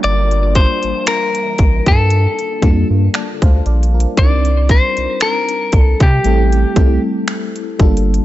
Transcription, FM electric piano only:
0.00 1.43 G3 medium
0.00 1.44 A#3 medium
0.00 1.44 D4 medium
0.00 1.44 F4 medium
0.00 1.45 A#4 loud
2.61 4.06 G3 medium
2.61 4.06 A#3 medium
2.61 4.06 D4 medium
2.61 3.14 F4 medium
2.61 3.15 A4 medium
3.14 3.41 D5 medium
3.14 3.41 A5 medium
3.42 3.65 C5 medium
3.42 3.65 F5 medium
3.66 3.93 A4 medium
3.66 3.93 D5 medium
3.94 4.43 F4 medium
3.94 4.18 A#4 medium
4.17 6.09 G3 medium
4.17 6.09 C4 medium
4.17 6.10 D4 medium
4.17 6.10 D#4 medium
4.17 6.10 A#4 medium
6.24 6.72 G3 medium
6.24 6.72 A3 medium
6.24 6.73 C4 medium
6.24 6.73 E4 medium
6.24 6.73 A4 medium
6.75 7.78 G3 medium
6.75 7.79 A3 medium
6.75 7.80 C4 medium
6.75 7.80 E4 medium
6.75 7.80 A4 medium
7.79 8.24 G3 medium
7.79 8.24 A#3 medium
7.79 8.24 D4 medium
7.79 8.24 F4 medium
7.79 8.24 A4 loud

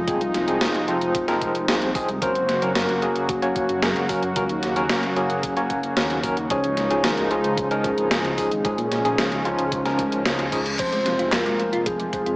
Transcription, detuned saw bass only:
0.08 0.18 D#1 loud
0.21 0.31 C2 medium
0.34 0.44 C2 medium
0.48 0.58 C2 medium
0.61 0.71 F1 loud
0.74 0.85 F1 medium
0.88 0.98 F1 loud
1.01 1.11 F1 medium
1.15 1.25 F1 loud
1.28 1.38 F1 medium
1.41 1.52 F1 loud
1.55 1.65 F1 medium
1.68 1.78 C2 loud
1.82 1.92 C2 medium
1.95 2.05 C2 medium
2.09 2.19 C2 medium
2.22 2.32 F#1 loud
2.35 2.45 F#1 medium
2.49 2.59 F#1 medium
2.62 2.72 F#1 medium
2.76 2.86 F#2 loud
2.89 2.99 F#1 medium
3.02 3.12 F#1 medium
3.16 3.26 F#1 medium
3.29 3.39 F#1 loud
3.42 3.53 F#1 medium
3.56 3.66 F#1 loud
3.69 3.79 F#2 medium
3.83 3.93 F#2 loud
3.96 4.06 F#1 medium
4.09 4.19 F#1 loud
4.23 4.33 F#2 medium
4.36 4.46 C#2 loud
4.49 4.60 D#2 medium
4.63 4.73 D#2 loud
4.76 4.86 D#2 medium
4.90 5.00 F#1 loud
5.03 5.13 F#1 medium
5.17 5.27 F#1 medium
5.30 5.40 F#1 medium
5.43 5.53 F#1 loud
5.57 5.67 F#1 medium
5.70 5.80 F#1 loud
5.84 5.94 F#1 medium
5.97 6.07 D#2 loud
6.10 6.20 D#2 medium
6.24 6.34 D#2 loud
6.37 6.47 D#2 medium
6.50 6.61 C#2 loud
6.64 6.74 C#2 medium
6.77 6.87 C#2 loud
6.91 7.01 C#2 medium
7.04 7.14 G#1 loud
7.17 7.28 C#2 medium
7.31 7.41 C#2 medium
7.44 7.54 C#2 medium
7.58 7.68 C#2 loud
7.71 7.81 C#2 medium
7.84 7.94 C#2 medium
7.98 8.08 G#1 medium
8.11 8.21 G#1 loud
8.24 8.35 C#2 medium
8.38 8.48 C#2 loud
8.51 8.61 G#1 medium
8.65 8.75 G#1 loud
8.78 8.88 A#2 medium
8.92 9.02 A#2 medium
9.05 9.15 A#2 medium
9.18 9.28 C#2 loud
9.32 9.42 C#2 medium
9.45 9.55 C#2 loud
9.59 9.69 C#2 medium
9.72 9.82 C#2 loud
9.85 9.95 C#2 medium
9.99 10.09 C#2 medium
10.12 10.22 C#2 medium
10.26 10.36 C#2 loud
10.39 10.49 C#2 medium
10.52 10.62 C#2 loud
10.66 10.76 C#2 medium
10.79 10.89 F1 loud
10.92 11.02 F1 medium
11.06 11.16 F1 loud
11.19 11.29 F1 medium
11.32 11.43 F2 loud
11.46 11.56 F1 medium
11.59 11.69 F1 loud
11.73 11.83 F1 medium
11.86 11.96 F1 loud
12.00 12.10 F1 medium
12.13 12.23 F1 medium
12.26 12.35 F2 medium

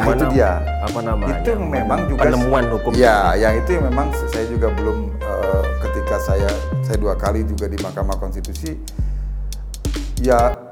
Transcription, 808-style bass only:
0.03 0.34 G1 loud
0.35 0.91 D2 loud
0.89 1.10 D3 loud
1.11 1.55 G1 loud
1.54 1.82 D2 loud
1.81 2.07 G1 loud
2.08 2.91 G1 loud
2.94 3.17 G1 loud
3.16 3.26 F1 loud
3.27 3.47 G1 loud
3.48 3.79 C2 loud
3.81 4.36 C2 loud
4.35 4.47 D#2 loud
4.45 4.56 C2 loud
4.56 5.49 C2 loud
5.53 6.26 C2 loud
6.29 6.39 C2 loud
6.40 6.63 C2 loud
6.61 6.71 D#2 loud
6.72 6.93 C3 loud
6.94 7.25 G1 loud
7.26 7.81 D2 loud
7.80 8.00 D3 loud
8.01 8.46 G1 loud
8.45 8.73 D2 loud
8.72 8.97 G1 loud
8.99 9.81 G1 loud
9.85 10.08 G1 loud
10.07 10.17 F1 loud
10.17 10.38 G1 loud
10.39 10.54 G#1 loud

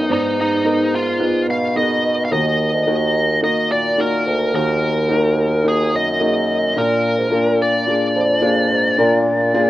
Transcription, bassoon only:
0.09 0.61 G#2 medium
0.65 1.44 G#2 medium
1.48 2.27 B2 medium
2.31 2.70 D#2 medium
2.73 2.86 D2 medium
2.86 3.40 D#2 medium
3.70 4.22 A#2 medium
4.26 4.52 D2 medium
4.54 5.06 D#2 loud
5.10 5.89 D#2 loud
5.94 6.73 F#2 medium
6.76 7.15 A#2 medium
7.18 7.34 G#2 medium
7.32 7.85 A#2 medium
8.15 8.67 F2 medium
8.71 8.97 G#2 medium
8.99 9.50 A#2 loud
9.54 9.69 A#2 medium

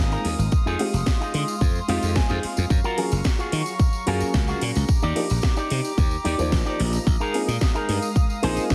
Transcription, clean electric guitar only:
0.11 0.25 D#4 medium
0.11 0.25 G#4 medium
0.11 0.25 A#4 medium
0.39 muted clean electric guitar stroke soft
0.66 0.86 D#4 loud
0.66 0.87 F4 loud
0.66 0.87 G#4 loud
1.07 muted clean electric guitar stroke soft
1.21 1.55 D#4 medium
1.21 1.55 F4 medium
1.21 1.55 G#4 medium
1.88 2.09 D#4 loud
1.88 2.09 F4 loud
1.88 2.10 G4 loud
1.88 2.14 F5 medium
2.16 2.67 G#5 medium
2.30 2.43 D#4 medium
2.30 2.43 F4 medium
2.30 2.44 G#4 medium
2.57 muted clean electric guitar stroke soft
2.84 3.05 F4 loud
2.84 3.05 F#4 loud
2.84 3.05 A#4 loud
3.25 muted clean electric guitar stroke soft
3.39 3.73 F4 medium
3.39 3.73 F#4 medium
3.39 3.73 G#4 medium
4.07 4.27 F4 loud
4.07 4.28 F#4 loud
4.07 4.28 A#4 loud
4.48 4.61 F4 medium
4.48 4.62 F#4 medium
4.48 4.62 G#4 medium
4.75 muted clean electric guitar stroke soft
5.02 5.23 D#4 loud
5.02 5.23 G4 loud
5.02 5.23 D5 loud
5.43 muted clean electric guitar stroke soft
5.56 5.91 D#4 medium
5.56 5.91 G4 medium
5.56 5.91 D5 medium
6.24 6.45 D#4 loud
6.24 6.46 G4 loud
6.24 6.46 D5 loud
6.65 6.79 D#4 medium
6.65 6.80 G4 medium
6.65 6.80 D5 medium
6.93 muted clean electric guitar stroke soft
7.20 7.41 D#4 loud
7.20 7.41 G#4 loud
7.20 7.41 A#4 loud
7.61 muted clean electric guitar stroke soft
7.74 8.09 D#4 medium
7.74 8.09 G#4 medium
7.74 8.09 A#4 medium
8.42 8.63 D#4 loud
8.42 8.64 G#4 loud
8.42 8.64 C5 loud

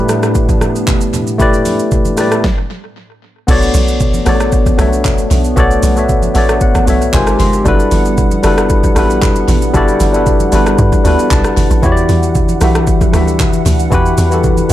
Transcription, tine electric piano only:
0.00 1.38 A3 loud
0.00 1.39 E4 loud
0.00 1.40 G4 loud
0.00 1.41 B4 loud
0.00 1.42 D5 loud
0.00 0.55 E5 loud
1.38 2.02 A3 loud
1.38 2.03 E4 loud
1.38 2.03 G4 loud
1.38 2.03 B4 loud
1.38 2.04 D5 loud
2.17 2.43 A3 medium
2.17 2.44 E4 medium
2.17 2.44 G4 medium
2.17 2.45 B4 medium
2.17 2.45 D5 medium
3.47 4.11 B3 loud
3.47 4.11 F#4 loud
3.47 4.12 A4 loud
3.47 4.12 C#5 loud
3.47 4.13 D5 loud
4.25 4.68 B3 medium
4.25 4.69 F#4 medium
4.25 4.69 A4 medium
4.25 4.70 C#5 medium
4.25 4.70 D5 loud
4.78 5.41 B3 medium
4.78 5.42 F#4 medium
4.78 5.42 A4 medium
4.78 5.43 C#5 medium
4.78 5.43 E5 loud
5.56 5.88 B3 loud
5.56 5.88 F#4 loud
5.56 5.89 A4 loud
5.56 5.89 C#5 loud
5.56 5.90 D5 loud
5.96 6.27 B3 medium
5.96 6.28 F#4 medium
5.96 6.28 A4 medium
5.96 6.29 C#5 medium
5.96 6.29 E5 medium
6.34 6.77 B3 medium
6.34 6.77 F#4 medium
6.34 6.78 A4 medium
6.34 6.78 C#5 medium
6.34 6.79 D5 loud
6.34 6.60 E5 medium
6.62 7.10 F#5 medium
6.86 7.13 B3 medium
6.86 7.13 F#4 medium
6.86 7.14 A4 medium
6.86 7.14 C#5 medium
6.86 7.15 E5 loud
7.12 7.55 G#3 loud
7.12 7.56 D#4 medium
7.12 7.56 F4 medium
7.12 7.56 G4 medium
7.12 7.57 A#4 medium
7.12 7.57 C5 loud
7.12 7.38 G#5 medium
7.40 7.64 C6 medium
7.64 8.28 G3 loud
7.64 8.29 D4 loud
7.64 8.29 E4 loud
7.64 8.29 F#4 loud
7.64 8.30 A4 loud
7.64 8.30 B4 loud
8.43 8.86 G3 medium
8.43 8.86 D4 medium
8.43 8.86 E4 medium
8.43 8.87 F#4 medium
8.43 8.87 A4 medium
8.43 8.87 B4 loud
8.95 9.59 G3 medium
8.95 9.59 D4 medium
8.95 9.59 E4 medium
8.95 9.60 F#4 medium
8.95 9.60 A4 medium
8.95 9.61 B4 loud
9.73 10.05 G3 loud
9.73 10.06 D4 loud
9.73 10.06 E4 loud
9.73 10.06 F#4 loud
9.73 10.07 A4 loud
9.73 10.07 D5 loud
10.13 10.45 G3 medium
10.13 10.45 D4 medium
10.13 10.45 E4 medium
10.13 10.46 F#4 medium
10.13 10.46 A4 medium
10.13 10.47 B4 medium
10.51 10.94 G3 medium
10.51 10.95 D4 medium
10.51 10.95 E4 medium
10.51 10.95 F#4 medium
10.51 10.96 A4 medium
10.51 10.96 B4 loud
11.04 11.67 G3 medium
11.04 11.68 D4 medium
11.04 11.68 E4 medium
11.04 11.68 F#4 medium
11.04 11.69 A4 medium
11.04 11.69 B4 loud
11.32 11.80 A5 medium
11.82 12.46 E3 loud
11.82 12.46 E4 loud
11.82 12.47 F#4 loud
11.82 12.47 G4 loud
11.82 11.91 C#5 loud
11.92 12.51 D5 loud
12.60 13.03 E3 medium
12.60 13.03 E4 medium
12.60 13.04 F#4 medium
12.60 13.04 G4 medium
12.60 13.05 E5 loud
13.12 13.76 E3 medium
13.12 13.76 E4 medium
13.12 13.77 F#4 medium
13.12 13.77 G4 medium
13.12 13.78 E5 loud
13.91 14.23 E3 loud
13.91 14.23 E4 loud
13.91 14.24 F#4 loud
13.91 14.24 G4 loud
13.91 14.25 B4 loud
14.30 14.62 E3 medium
14.30 14.62 E4 medium
14.30 14.63 F#4 medium
14.30 14.63 G4 medium
14.30 14.64 A4 medium
14.69 14.72 E3 medium

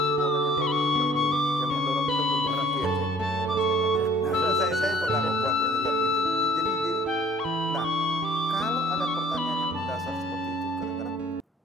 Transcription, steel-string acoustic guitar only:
0.00 0.57 D3 medium
0.00 0.95 B3 soft
0.00 0.18 F#4 medium
0.00 0.56 A4 medium
0.18 1.71 F#4 medium
0.57 2.81 D3 medium
0.57 1.32 B4 medium
0.95 2.89 B3 medium
1.33 2.07 B4 medium
1.71 2.46 C#4 medium
2.08 2.81 B4 medium
2.46 3.94 C#4 medium
2.83 5.09 F#2 medium
2.83 3.57 A4 medium
3.20 5.46 A3 medium
3.57 4.33 A4 medium
3.95 4.70 F#4 medium
4.34 5.10 A4 medium
4.71 5.16 F#4 medium
5.09 7.46 A2 medium
5.09 5.84 A4 medium
5.47 7.53 C#4 soft
5.85 6.64 A4 medium
6.25 7.06 E4 soft
6.66 7.53 A4 medium
7.06 7.84 E4 soft
7.45 9.74 E3 medium
7.84 8.96 D4 soft
8.22 9.78 G4 medium
8.60 9.33 B3 soft
8.97 9.78 D4 soft
9.34 9.78 B3 soft
9.71 11.40 F#2 medium
10.08 11.19 C#4 soft
10.82 11.40 A3 medium
11.19 11.40 C#4 soft

